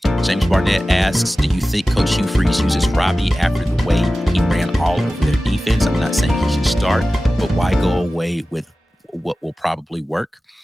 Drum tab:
CC |----------------|----------------|----------------|----------------|
RD |x-xxx-xxx-xxx-xx|x-xxx-xxx-xxx-xx|x-xxx-xxx-xxx-xx|x-xxx-xxx-xx----|
SD |-r-r-r-r-r-r-r-r|-r-r-r-r-r-r-r-r|-r-r-r-r-r-r-r-r|-r-r-r-r-r-r-o--|
T1 |----------------|----------------|----------------|------------o---|
T2 |----------------|----------------|----------------|--------------o-|
FT |----------------|----------------|----------------|---------------o|
BD |o--oo--oo--oo--o|o--oo--oo--oo--o|o--oo--oo--oo--o|o--oo--oo--oo---|

CC |x---------------|
RD |----------------|
SD |----------------|
T1 |----------------|
T2 |----------------|
FT |----------------|
BD |o---------------|